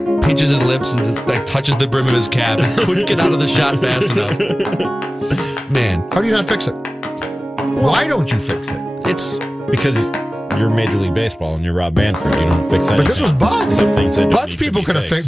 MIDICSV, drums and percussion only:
0, 0, Header, 1, 3, 480
1, 0, Start_track
1, 0, Key_signature, -5, "major"
1, 0, Tempo, 365854
1, 320, Time_signature, 4, 2, 24, 8
1, 18856, End_track
2, 0, Start_track
2, 0, Title_t, "Cajon"
2, 15698, Note_on_c, 9, 36, 86
2, 15829, Note_off_c, 9, 36, 0
2, 16171, Note_on_c, 9, 38, 100
2, 16303, Note_off_c, 9, 38, 0
2, 16414, Note_on_c, 9, 36, 74
2, 16546, Note_off_c, 9, 36, 0
2, 17131, Note_on_c, 9, 36, 63
2, 17131, Note_on_c, 9, 38, 93
2, 17262, Note_off_c, 9, 36, 0
2, 17262, Note_off_c, 9, 38, 0
2, 17366, Note_on_c, 9, 38, 27
2, 17497, Note_off_c, 9, 38, 0
2, 17611, Note_on_c, 9, 36, 91
2, 17611, Note_on_c, 9, 38, 29
2, 17743, Note_off_c, 9, 36, 0
2, 17743, Note_off_c, 9, 38, 0
2, 18089, Note_on_c, 9, 38, 93
2, 18220, Note_off_c, 9, 38, 0
2, 18331, Note_on_c, 9, 36, 72
2, 18462, Note_off_c, 9, 36, 0
2, 18856, End_track
3, 0, Start_track
3, 0, Title_t, "Drums"
3, 796, Note_on_c, 9, 39, 67
3, 927, Note_off_c, 9, 39, 0
3, 1282, Note_on_c, 9, 39, 68
3, 1414, Note_off_c, 9, 39, 0
3, 1533, Note_on_c, 9, 39, 68
3, 1664, Note_off_c, 9, 39, 0
3, 1776, Note_on_c, 9, 39, 66
3, 1907, Note_off_c, 9, 39, 0
3, 2739, Note_on_c, 9, 39, 74
3, 2870, Note_off_c, 9, 39, 0
3, 3222, Note_on_c, 9, 39, 69
3, 3354, Note_off_c, 9, 39, 0
3, 3462, Note_on_c, 9, 39, 67
3, 3594, Note_off_c, 9, 39, 0
3, 3701, Note_on_c, 9, 39, 65
3, 3832, Note_off_c, 9, 39, 0
3, 4665, Note_on_c, 9, 39, 76
3, 4796, Note_off_c, 9, 39, 0
3, 5146, Note_on_c, 9, 39, 69
3, 5277, Note_off_c, 9, 39, 0
3, 5385, Note_on_c, 9, 39, 71
3, 5516, Note_off_c, 9, 39, 0
3, 5623, Note_on_c, 9, 39, 65
3, 5754, Note_off_c, 9, 39, 0
3, 6586, Note_on_c, 9, 39, 68
3, 6718, Note_off_c, 9, 39, 0
3, 7065, Note_on_c, 9, 39, 66
3, 7196, Note_off_c, 9, 39, 0
3, 7304, Note_on_c, 9, 39, 71
3, 7436, Note_off_c, 9, 39, 0
3, 7549, Note_on_c, 9, 39, 65
3, 7680, Note_off_c, 9, 39, 0
3, 8509, Note_on_c, 9, 39, 71
3, 8640, Note_off_c, 9, 39, 0
3, 8989, Note_on_c, 9, 39, 69
3, 9120, Note_off_c, 9, 39, 0
3, 9231, Note_on_c, 9, 39, 70
3, 9362, Note_off_c, 9, 39, 0
3, 9468, Note_on_c, 9, 39, 64
3, 9600, Note_off_c, 9, 39, 0
3, 10426, Note_on_c, 9, 39, 70
3, 10557, Note_off_c, 9, 39, 0
3, 10906, Note_on_c, 9, 39, 70
3, 11037, Note_off_c, 9, 39, 0
3, 11149, Note_on_c, 9, 39, 71
3, 11280, Note_off_c, 9, 39, 0
3, 11388, Note_on_c, 9, 39, 66
3, 11519, Note_off_c, 9, 39, 0
3, 12348, Note_on_c, 9, 39, 77
3, 12479, Note_off_c, 9, 39, 0
3, 12827, Note_on_c, 9, 39, 71
3, 12959, Note_off_c, 9, 39, 0
3, 13068, Note_on_c, 9, 39, 70
3, 13199, Note_off_c, 9, 39, 0
3, 13302, Note_on_c, 9, 39, 69
3, 13433, Note_off_c, 9, 39, 0
3, 14261, Note_on_c, 9, 39, 73
3, 14392, Note_off_c, 9, 39, 0
3, 16177, Note_on_c, 9, 39, 82
3, 16308, Note_off_c, 9, 39, 0
3, 17135, Note_on_c, 9, 39, 75
3, 17266, Note_off_c, 9, 39, 0
3, 18094, Note_on_c, 9, 39, 83
3, 18225, Note_off_c, 9, 39, 0
3, 18856, End_track
0, 0, End_of_file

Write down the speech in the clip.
pinches his lips and just like touches the brim of his cap and couldn't get out of the shot fast enough. Man, how do you not fix it why don't you fix it it's Because you're Major League Baseball and you're Rob Manfred. You don't fix anything. But this was Bud. Except things that don't Bud's need people could have fixed.